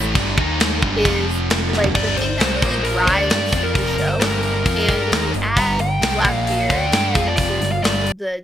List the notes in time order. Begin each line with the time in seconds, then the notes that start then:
Already playing: A1 A2 E3 A3
0.14 G1 G2 D3 G3, kick, crash
0.36 D#2 D#3 A#3 D#4, kick
0.60 snare, crash
0.82 G1 G2 D3 G3, kick
1.05 F1 F2 C3 F3, kick, crash
1.50 snare, crash
1.73 snare
1.84 floor tom
1.95 G1 G2 D3 G3 D5, kick, crash
2.17 G1 G2 D3 C5, open hi-hat
2.39 C2 C3 G3 C4, snare, open hi-hat
2.61 A#1 A#2 F3 A#3, kick, open hi-hat
2.84 A#4, open hi-hat
3.06 D2 D3 A3 D4 D5, kick, open hi-hat
3.30 G2 G3 D4 G4, snare, open hi-hat
3.52 F2 F3 C4 F4, kick, open hi-hat
3.64 A#4
3.74 F1 F2 C3 F3 A#4, kick, open hi-hat
3.97 G1 G2 D3, snare, open hi-hat
4.08 C5
4.19 G1 G2 D3 G3 A#4, snare, open hi-hat
4.43 open hi-hat
4.64 F2 F3 C4 F4, kick, open hi-hat
4.88 G2 G3 D4 G4, kick, open hi-hat
5.11 D#2 D#3 A#3 D#4, snare, open hi-hat
5.34 G1 G2 D3, open hi-hat
5.56 G1 G2 D3 G3 A#5, kick, open hi-hat
5.79 G1 G2 D3 G5, open hi-hat
6.01 C2 C3 G3 C4, snare, open hi-hat
6.24 A#1 A#2 F3 A#3, kick, open hi-hat
6.33 F5
6.47 F5, open hi-hat
6.70 D2 D3 A3 D4 G5, kick, open hi-hat
6.92 G2 G3 D4 G4, snare, open hi-hat
7.15 F2 F3 C4 F4 F5, kick, open hi-hat
7.28 D5
7.37 F1 F2 C3 F3 D5, kick, open hi-hat
7.61 G1 G2 D3, snare, open hi-hat
7.72 F5
7.84 G1 G2 D3 G3 D5, snare, open hi-hat
8.07 open hi-hat